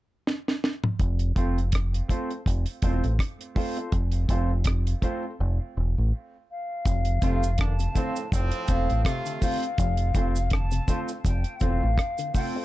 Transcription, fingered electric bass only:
1.00 F1
1.37 F1
2.47 F1
2.83 E1
3.04 A1
3.93 F1
4.29 F1
5.40 F1
5.77 E1
5.98 A1
6.86 F1
7.23 F1
8.33 F1
8.70 E1
8.91 A1
9.79 F1
10.15 F1
11.25 F1
11.62 E1
11.83 A1

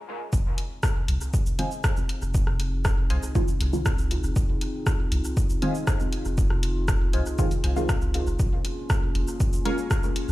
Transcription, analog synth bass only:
0.33 F1
1.08 C2
2.22 F1
3.10 C2
3.60 C2
4.23 F1
4.36 F1
5.12 C2
6.25 F1
7.13 C2
7.64 C2
8.27 F1
8.39 A#1
9.15 F1
10.29 A#1

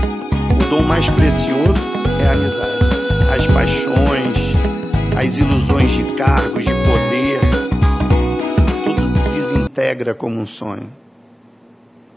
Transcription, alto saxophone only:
0.61 F#4
1.19 E4
1.77 F#4
2.06 B4
6.38 B4
6.67 C#5
7.53 B4
7.82 G#4
8.11 F#4
8.40 E4
8.69 F#4
8.98 B4

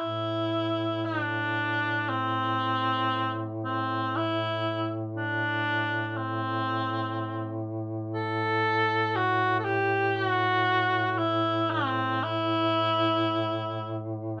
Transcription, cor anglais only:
Already playing: E4
1.05 D4
2.09 C4
3.64 C4
4.16 E4
5.17 D4
6.08 D4
6.17 C4
8.15 A4
9.16 F#4
9.59 A4
9.64 G4
10.16 F#4
11.11 F#4
11.18 E4
11.70 C4
12.24 E4
14.36 A3

